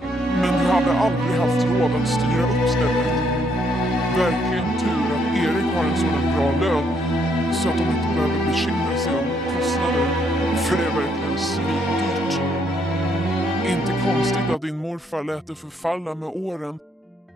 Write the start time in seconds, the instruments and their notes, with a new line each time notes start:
0.01 double bass section B1, viola section B3 D4, cello section C#4, violin section C#5 F#5
1.17 viola section B3 D4, cello section B3, violin section B4 F#5
1.76 violin section G5
1.96 cello section A3, violin section A4
2.32 viola section B3 D#4, cello section B3, violin section B4 A5
3.11 cello section D#3, violin section D#4
3.49 cello section F#3, viola section B3 D#4, violin section F#4 A5
4.64 double bass section E2, cello section A3, viola section B3 E4, violin section A4 G5
5.43 cello section G3, violin section G4
5.81 cello section F#3, violin section F#4
6.19 cello section E3, violin section E4
6.38 cello section C#3, violin section C#4
6.57 cello section D3, violin section D4
6.94 cello section E3, viola section B3 E4, violin section E4 G5
7.52 cello section G3, violin section G4
7.71 cello section F#3, violin section F#4
7.90 cello section A3, violin section A4
8.09 cello section G3, viola section B3 E4, violin section G4 G5
8.67 cello section A3, violin section A4
8.87 cello section B3, violin section B4
9.06 cello section C#4, violin section C#5
9.25 double bass section E2, cello section B3, viola section C#4 E4, violin section B4 G5
10.41 cello section A3, violin section A4
11.17 cello section G3, violin section G4
11.53 double bass section F#2, cello section A#3, viola section C#4 E4, violin section A#4 F#5
12.29 cello section C#3, violin section C#4
12.66 cello section E3, viola section C#4 E4, violin section E4 F#5
13.22 cello section F#3, violin section F#4
13.41 cello section G3, violin section G4
13.60 cello section A#3, violin section A#4
13.79 double bass section B1, cello section G3, viola section B3 D4, violin section G4 F#5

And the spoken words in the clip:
men du hade aldrig haft råd att styra upp stället. Verkligen tur att Erik har en sådan bra lön så att de inte behöver bekymra sig om kostnader för det är verkligen svindyrt. Inte konstigt att din morfar lät det förfalla med åren.